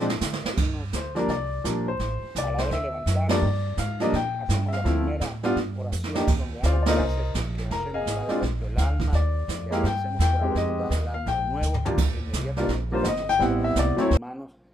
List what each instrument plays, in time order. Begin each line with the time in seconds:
Already playing: upright bass A#2
0.10 snare
0.21 upright bass D3, snare, hi-hat pedal
0.33 snare
0.44 muted upright bass stroke, snare
0.57 upright bass G2, brush sweep, kick, snare, crash
0.93 upright bass D2, grand piano C5, kick, snare, hi-hat pedal
1.15 grand piano F3 G3 A#3 D4 A#4, snare
1.28 upright bass C2, grand piano D5, brush sweep, kick, snare
1.64 upright bass A#1, grand piano F3 G3 A#3 D4, kick, snare, hi-hat pedal
1.88 grand piano C5
1.99 upright bass A1, brush sweep, kick, snare
2.23 muted upright bass stroke
2.35 upright bass C2, grand piano D5, kick, snare, hi-hat pedal
2.58 grand piano C5, snare
2.70 upright bass D2, grand piano E5, brush sweep, kick, snare
3.06 upright bass F#2, kick, snare, hi-hat pedal
3.28 grand piano F3 G3 A#3 D4 D5, snare, ride
3.42 upright bass G2, brush sweep
3.77 upright bass G#2, grand piano F5, kick, snare, hi-hat pedal
4.00 grand piano F3 G3 A#3 D4 D#5, snare
4.13 upright bass A#2, grand piano G5, brush sweep, kick, snare
4.49 upright bass G2, kick, snare, hi-hat pedal
4.68 grand piano E5, snare
4.73 grand piano F5
4.84 upright bass D2, grand piano F3 A3 C4 E4, brush sweep, kick, snare
5.21 upright bass A2, kick, snare, hi-hat pedal
5.43 grand piano G3 B3 D4 F4, snare
5.56 upright bass G2, brush sweep, kick, snare
5.92 upright bass F2, hi-hat pedal
6.04 snare
6.14 grand piano A#3 D4 D#4 G4, snare
6.27 upright bass D#2, brush sweep, kick, snare, crash
6.63 upright bass D2, grand piano F4 C5 D5 F5, kick, snare, hi-hat pedal
6.83 grand piano A#3 D4 D5, snare, ride
6.87 grand piano D#4 F4 A#4 C5 D#5
6.99 upright bass C2, brush sweep
7.34 upright bass A#1, kick, snare, hi-hat pedal
7.58 snare
7.70 upright bass F1, grand piano A#4 A#5, brush sweep, kick, snare
7.94 grand piano G#4 D#5 F5 G#5
8.06 upright bass G#1, kick, snare, hi-hat pedal
8.28 grand piano G#3 C4 D4 F4, muted upright bass stroke, snare
8.42 upright bass A#1, brush sweep, kick, snare
8.77 upright bass D2, grand piano F5, kick, snare, hi-hat pedal
9.00 kick, snare
9.12 upright bass D#2, grand piano D5, brush sweep, kick, snare
9.48 upright bass F2, kick, snare, hi-hat pedal
9.70 grand piano G#3 A#3 E4 G4 F5, snare
9.84 upright bass G2, grand piano G5, brush sweep, kick, snare
10.19 upright bass E2, grand piano G5, kick, snare, hi-hat pedal
10.41 grand piano G#3 C4 D#4 G4
10.55 upright bass F2, grand piano D#5, brush sweep, kick, snare
10.90 upright bass D#2, kick, snare, hi-hat pedal
11.14 grand piano F5
11.26 upright bass A#1, grand piano G5, brush sweep, kick, snare
11.61 upright bass D2, hi-hat pedal
11.74 floor tom
11.85 grand piano D#2 G3 A#3 D4 F4, floor tom
11.98 upright bass D#2, brush sweep, kick, snare, crash
12.33 upright bass C2, kick, snare, hi-hat pedal
12.56 grand piano G3 A#3 D4 F4, snare
12.68 upright bass A#1, brush sweep, kick, snare
12.92 grand piano G3 A#3 D4 F4 C5
13.04 upright bass G1, grand piano D#5, kick, snare, hi-hat pedal
13.16 snare
13.29 grand piano G5, snare
13.39 upright bass A1, grand piano G3 B3 C4 E4 F#5, brush sweep, kick, snare
13.64 grand piano E5
13.76 upright bass C2, grand piano D5, kick, snare, hi-hat pedal
13.96 grand piano F#3 A3 C4 E4, muted upright bass stroke, snare
14.01 grand piano C#5
14.11 upright bass D2, grand piano C5, brush sweep, kick, snare